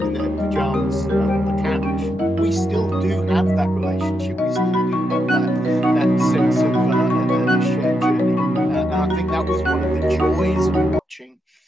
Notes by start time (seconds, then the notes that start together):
0.00 D#2 A#3 D#4 G4 C5 A#5
0.19 D#3 D#4 C#5
0.38 G3 D#5
0.55 C#3 G4 G5 C6
0.73 A#3 C4 A#4 D#6
0.92 C#5
1.09 G3 G4 A#4
1.27 C#3 C5 G5
1.47 G5
1.64 D#3 C4 A#4 A#5
1.83 C#4 G5
2.02 A#4
2.18 F#2 A#3 E4 A#4 D#5 F#5
2.37 E3 E4 E5
2.55 F#3 F#5
2.74 D#3 F#4 A#5
2.92 A#3 C#4 C#5 D#6
3.10 E5
3.28 F#3 F#4 C#5
3.46 D#3 D#5 E5
3.65 A#5
3.83 E3 C#4 C#5 F#5
4.01 D#4 E5 A#5
4.20 C#5
4.38 B2 C#4 D#4 D#5
4.56 F#3 D#4 F#4 F#5 B5
4.74 B3 D#4 F#4 B5
4.92 D#3 D#4 C#6
5.10 C#4 D#4 B4 C#5 C#6
5.28 F#3 C#4 D#4 F#5 F#6
5.47 B3 D#4 C#5
5.65 D#3 D#4 B4 D#5
5.83 C#4 D#4 F#5 C#6
6.01 F#3 D#4 C#5
6.19 C#3 C#4 D#4 B5 C#6
6.38 D#3 D#4 C#5 F#5
6.56 C#4 D#4 D#5
6.74 F#3 D#4 F#4 F#5 B5
6.92 B3 D#4 F#4 B5
7.10 D#3 D#4 C#6
7.28 C#4 D#4 B4 C#5 C#6
7.47 F#3 C#4 D#4 F#5 F#6
7.65 B3 D#4 C#5
7.82 D#3 D#4 B4 D#5
8.02 C#4 D#4 F#5 C#6
8.19 F#3 D#4 C#5
8.37 C#3 C#4 D#4 B5 C#6
8.56 D#3 D#4 C#5 F#5
8.74 D#2 C#4 F#4 D#5
8.92 F#3 F#4 F#5 A#5
9.10 A#3 F#4 A#5
9.28 D#3 F#4 C#6
9.47 C#4 F#4 A#4 C#5 C#6
9.65 C#4 F#4 F#5 F#6
9.83 A#3 F#4 C#5
10.02 D#3 F#4 A#4 D#5
10.19 C#4 D#4 F#4 F#5 C#6
10.37 F#3 F#4 C#5
10.56 C#3 C#4 F#4 A#5 C#6
10.74 D#3 D#4 F#4 C#5 F#5
10.92 C#4 F#4 D#5